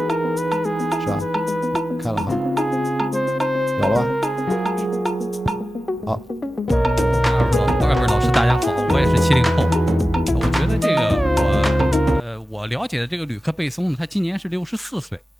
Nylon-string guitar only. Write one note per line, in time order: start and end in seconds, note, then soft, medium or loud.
0.00 2.26 E3 medium
0.00 2.27 D#4 medium
0.00 2.27 F#4 medium
0.00 2.28 G#4 medium
2.27 4.45 C#3 medium
2.27 4.46 C4 medium
2.27 4.47 D#4 medium
2.32 4.48 F4 medium
4.47 5.59 F#3 medium
4.47 5.59 F4 medium
4.47 5.60 G#4 medium
4.52 5.61 A#4 medium
6.68 6.71 B3 medium
6.68 7.49 A#4 medium
6.68 7.50 C#5 medium
6.73 7.51 D#5 medium
7.51 8.60 B3 medium
7.51 8.61 A#4 medium
7.51 8.62 C#5 medium
7.56 8.63 D#5 medium
8.88 9.69 E3 medium
8.88 9.69 D#4 medium
8.88 9.70 F#4 medium
8.93 9.71 G#4 medium
9.70 11.06 E3 medium
9.70 11.07 D#4 medium
9.70 11.08 F#4 medium
9.75 11.08 G#4 medium
11.08 11.89 C#3 medium
11.08 11.90 C4 medium
11.08 11.90 D#4 medium
11.13 11.91 F4 medium
11.91 12.20 C#3 medium
11.91 12.20 C4 medium
11.91 12.20 D#4 medium
11.96 12.20 F4 medium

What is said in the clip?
是吧？开了哈，有了吧？好。哎，二位老二位老师，大家好，我也是七零后。我觉得这个我呃，我了解的这个旅客贝松，他今年是六十四岁